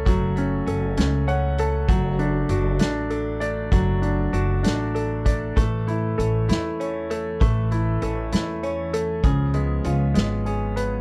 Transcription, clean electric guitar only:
X:1
M:6/8
L:1/8
Q:3/8=65
K:A
V:1 name="Clean electric guitar"
[A,CF] A, C A, C A, | [A,F] A, D A, D A, | [A,F] A, D A, D A, | [E,A] A, C A, C A, |
[E,A] A, C A, C A, | [^E,G] B, C B, C B, |]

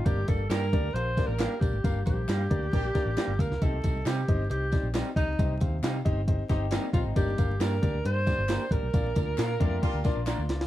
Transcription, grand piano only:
X:1
M:4/4
L:1/8
Q:1/4=135
K:Gm
V:1 name="Grand piano"
[B,DGBd] [B,DGBd] [B,DGBd] [B,DGBd] [B,DGBf] [B,DGBd] [B,DGBf] [B,DGBd] | [B,DGBf] [B,DGBc] [B,DGBf] [B,DGBd] [B,DGBd] [B,DGBd] [B,DGBd] [B,DGBf] | [CEGce] [CEGce] [CEGce] [CEGce] [CEGce] [CEGcd] [CEGcd] [CEGce] | [CEGce] [CEGcf] [CEGcf] [CEGce] [CEGce] [CEGce] [CEGce] [CEGce] |
[B,DGBd] [B,DGBf] [B,DGBd] [B,DGBd] [B,DGBd] [B,DGBd] [B,DGBd] [B,DGBd] | [B,DFBd] [B,DFBd] [B,DFBf] [B,DFBd] [B,DFBd] [B,DFBd] [B,DFBd] [B,DFBd] |]
V:2 name="Grand piano" clef=bass
G,,3 z4 z | G,,3 z4 z | C,3 z4 z | C,3 z4 z |
G,,3 z4 z | B,,3 z4 z |]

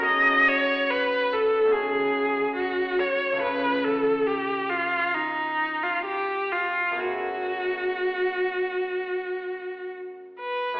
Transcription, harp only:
X:1
M:4/4
L:1/8
Q:1/4=68
K:F#dor
V:1 name="Harp"
[B,,,A,B,CFG]4 [B,,,A,CFG]4 | [C,,A,C^EA]8 | [F,,A,B,EG]8 |]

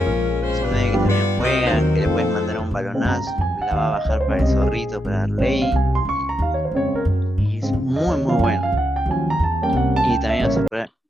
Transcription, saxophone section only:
X:1
M:4/4
L:1/8
Q:"Swing" 1/4=179
K:Bbm
V:1 name="Saxophone section"
[^G,DFB]2 [A,DFc] [=G,=DF_c]3 [=B,F=G=d]2 | [CGBe] [B,EGc] [G,CEB] [F,CE=A]4 z | z8 | z8 |
z8 | z8 | z8 | z8 |]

